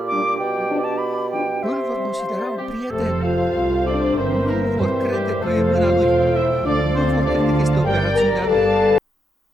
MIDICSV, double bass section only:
0, 0, Header, 1, 2, 480
1, 0, Start_track
1, 0, Key_signature, -1, "major"
1, 0, Tempo, 610998
1, 304, Time_signature, 2, 2, 24, 8
1, 787, Tempo, 636943
1, 2707, Tempo, 624350
1, 4627, Tempo, 607287
1, 6947, End_track
2, 0, Start_track
2, 0, Title_t, "Double bass section"
2, 0, Program_c, 0, 48
2, 2225, Note_on_c, 0, 29, 41
2, 2677, Note_off_c, 0, 29, 0
2, 2706, Note_on_c, 0, 36, 38
2, 3177, Note_off_c, 0, 36, 0
2, 3190, Note_on_c, 0, 31, 44
2, 3654, Note_off_c, 0, 31, 0
2, 3663, Note_on_c, 0, 43, 45
2, 4145, Note_off_c, 0, 43, 0
2, 4150, Note_on_c, 0, 29, 45
2, 4619, Note_off_c, 0, 29, 0
2, 4624, Note_on_c, 0, 28, 42
2, 5098, Note_off_c, 0, 28, 0
2, 5105, Note_on_c, 0, 38, 49
2, 5575, Note_off_c, 0, 38, 0
2, 5585, Note_on_c, 0, 38, 52
2, 6063, Note_on_c, 0, 31, 57
2, 6064, Note_off_c, 0, 38, 0
2, 6534, Note_off_c, 0, 31, 0
2, 6545, Note_on_c, 0, 31, 56
2, 6947, Note_off_c, 0, 31, 0
2, 6947, End_track
0, 0, End_of_file